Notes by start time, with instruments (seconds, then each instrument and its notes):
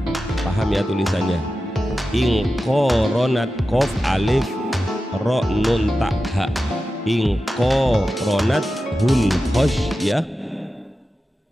Already playing: ambient pad A3 C4 E4 F4
0.06 analog synth bass D1, fm electric piano E3 C4 D4 E4
0.15 clap
0.29 analog synth bass A1, fm electric piano E3 C4 D4 A4, kick, snare
0.38 clap
0.52 analog synth bass D1
0.61 analog synth bass F#1, ambient pad C#4 G#5, fm electric piano E4 F#4 G#4 A4, kick
0.75 snare
1.07 analog synth bass F#2, clap
1.21 fm electric piano G#3 E4 F#4 A4
1.76 fm electric piano G#3 E4 F#4 A4, kick
1.90 analog synth bass F#1
1.99 clap
2.13 analog synth bass C#2
2.22 fm electric piano E3 C4 D4 F4, ambient pad C4 F4
2.36 analog synth bass D1
2.44 analog synth bass D1, fm electric piano E3 C4 D4 F4, kick
2.58 snare
2.90 analog synth bass D2, clap
3.04 fm electric piano E3 C4 D4 F4
3.59 kick
3.73 analog synth bass D1
3.82 clap
3.96 analog synth bass A1, kick, snare
4.05 clap
4.19 analog synth bass D1
4.28 analog synth bass F#1, ambient pad C#4 G#5, fm electric piano E4 F#4 G#4 A4, kick
4.42 snare
4.73 analog synth bass F#2, clap
4.87 fm electric piano G#3 E4 F#4 A4
5.42 fm electric piano G#3 E4 F#4 A4, kick
5.56 analog synth bass F#1
5.65 clap
5.79 analog synth bass C#2
5.88 fm electric piano E3 C4 D4 F4, ambient pad C4 F4
6.02 analog synth bass D1
6.11 analog synth bass D1, fm electric piano E3 C4 D4 F4, kick
6.25 snare
6.48 kick
6.57 analog synth bass D2, clap
6.71 fm electric piano E3 C4 D4 F4
7.25 analog synth bass A1, kick
7.48 clap
7.62 kick, snare
7.71 clap
7.85 analog synth bass A1
7.94 analog synth bass F#1, ambient pad C#4 G#5, fm electric piano E4 F#4 G#4 A4, harp C#5, kick
8.08 snare
8.17 open hi-hat
8.31 closed hi-hat
8.40 analog synth bass F#2, clap
8.54 fm electric piano G#3 E4 F#4 A4
8.63 harp D#5, open hi-hat
8.77 closed hi-hat
8.86 harp C#5
9.00 closed hi-hat
9.08 fm electric piano G#3 E4 F#4 A4, kick, open hi-hat
9.22 analog synth bass F#1, closed hi-hat
9.31 clap
9.45 analog synth bass C#2, closed hi-hat
9.54 fm electric piano E3 C4 D4 F4, ambient pad A3 C4 E4 F4, open hi-hat
9.68 analog synth bass D1, harp A4, closed hi-hat
9.77 analog synth bass D1, fm electric piano E3 C4 D4 F4, kick
9.91 snare
10.00 open hi-hat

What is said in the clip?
paham ya tulisannya. In qaranat qaf alif ra nun ta ha. Hul khasyah